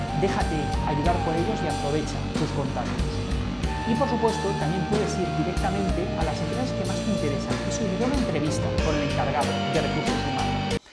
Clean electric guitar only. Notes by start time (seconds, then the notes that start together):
Already playing: G2 D3 F3 A#3 D4 A#4
1.06 G2 D3 F3 A#3 D4 A#4
2.35 G2 D3 F3 A#3 D4 A#4
3.63 D#3 G3 A#3 G4
4.92 D#3 G3 A#3 G4
6.20 A#2 D3 F3 A#3 D4 A4
7.49 A#2 D3 F3 A#3 D4 A4
8.78 G2 D3 G3 A#3 D4 A#4
9.10 G3 A#3 D4 A#4
9.42 G3 A#3 D4 A#4
9.74 G3 A#3 D4 A#4
10.06 G2 D3 G3 A#3 D4 A#4
10.38 G3 A#3 D4 A#4
10.69 G3 A#3 D4 A#4